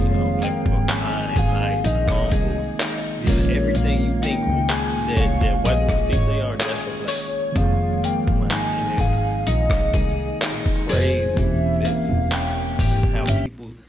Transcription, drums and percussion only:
0.42 closed hi-hat medium
0.66 kick medium
0.89 clap loud
0.89 closed hi-hat medium
1.36 kick loud
1.36 closed hi-hat medium
1.85 closed hi-hat medium
2.08 kick loud
2.08 cross-stick loud
2.32 kick medium
2.32 closed hi-hat medium
2.79 clap loud
2.79 closed hi-hat medium
3.27 kick loud
3.27 open hi-hat medium
3.75 closed hi-hat medium
4.23 closed hi-hat medium
4.70 clap loud
4.70 closed hi-hat medium
5.17 kick loud
5.17 closed hi-hat medium
5.41 kick medium
5.65 closed hi-hat medium
5.89 kick loud
5.89 cross-stick medium
6.12 kick medium
6.12 closed hi-hat medium
6.60 clap loud
6.60 closed hi-hat medium
7.08 open hi-hat medium
7.56 kick loud
7.56 closed hi-hat medium
8.04 closed hi-hat medium
8.28 kick medium
8.51 clap loud
8.51 closed hi-hat medium
8.98 kick loud
8.98 closed hi-hat medium
9.47 closed hi-hat medium
9.70 kick loud
9.70 cross-stick loud
9.94 kick loud
9.94 closed hi-hat medium
10.41 clap loud
10.41 closed hi-hat medium
10.66 kick medium
10.89 open hi-hat medium
11.37 kick loud
11.37 closed hi-hat medium
11.85 closed hi-hat medium
12.32 clap loud
12.32 closed hi-hat medium
12.79 kick loud
12.79 open hi-hat medium
13.03 kick medium
13.27 closed hi-hat medium

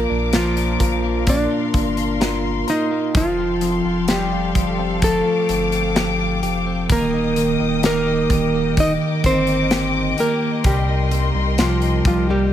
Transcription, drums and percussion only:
0.33 snare loud
0.33 closed hi-hat medium
0.57 closed hi-hat medium
0.80 kick medium
0.80 closed hi-hat medium
1.27 kick medium
1.27 closed hi-hat medium
1.74 kick medium
1.74 closed hi-hat medium
1.97 closed hi-hat soft
2.21 snare loud
2.21 closed hi-hat medium
2.68 closed hi-hat medium
3.15 kick loud
3.15 closed hi-hat medium
3.61 closed hi-hat medium
4.08 snare loud
4.08 closed hi-hat medium
4.55 kick medium
4.55 closed hi-hat medium
5.02 kick medium
5.02 closed hi-hat loud
5.49 closed hi-hat medium
5.72 closed hi-hat medium
5.96 snare loud
5.96 closed hi-hat medium
6.43 closed hi-hat medium
6.90 kick loud
6.90 closed hi-hat medium
7.36 closed hi-hat medium
7.83 snare loud
7.83 closed hi-hat medium
8.30 kick medium
8.30 closed hi-hat medium
8.77 kick medium
8.77 closed hi-hat medium
9.24 kick medium
9.24 closed hi-hat medium
9.47 closed hi-hat soft
9.71 snare loud
9.71 closed hi-hat medium
10.18 closed hi-hat medium
10.64 kick loud
10.64 closed hi-hat medium
11.11 closed hi-hat medium
11.58 snare loud
11.58 closed hi-hat medium
11.82 closed hi-hat soft
12.05 kick medium
12.05 closed hi-hat medium

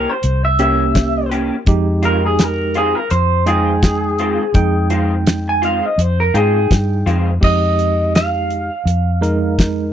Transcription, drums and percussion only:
0.23 closed hi-hat medium
0.59 closed hi-hat medium
0.95 kick medium
0.95 snare loud
0.95 closed hi-hat medium
1.32 closed hi-hat medium
1.66 kick loud
1.66 closed hi-hat medium
2.03 closed hi-hat medium
2.39 snare loud
2.39 closed hi-hat medium
2.74 closed hi-hat medium
3.10 closed hi-hat medium
3.47 closed hi-hat medium
3.83 kick medium
3.83 snare loud
3.83 closed hi-hat medium
4.18 closed hi-hat medium
4.54 kick loud
4.54 closed hi-hat medium
4.90 closed hi-hat medium
5.27 snare loud
5.27 closed hi-hat medium
5.63 closed hi-hat medium
5.99 closed hi-hat medium
6.35 closed hi-hat medium
6.71 kick medium
6.71 snare medium
6.71 closed hi-hat medium
7.07 closed hi-hat medium
7.42 kick loud
7.42 crash medium
7.79 closed hi-hat medium
8.15 snare loud
8.15 closed hi-hat medium
8.50 closed hi-hat medium
8.87 closed hi-hat medium
9.23 closed hi-hat medium
9.59 kick medium
9.59 snare medium
9.59 closed hi-hat medium

